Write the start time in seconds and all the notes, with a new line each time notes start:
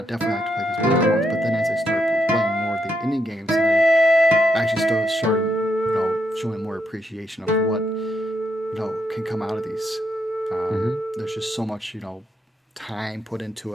Already playing: B3 E4
0.20 E4 F5
0.35 F4
0.78 A2 B2
0.83 C3 E3 F4
0.90 F3 A3
0.96 B3
1.00 C4 E4 C5
1.30 E5
1.86 E4 E5
2.28 F4 E5
2.48 F5
2.89 F4
3.49 E4 E5
4.31 F4
4.76 E4 E5
5.23 A3 A4
7.47 A3 A4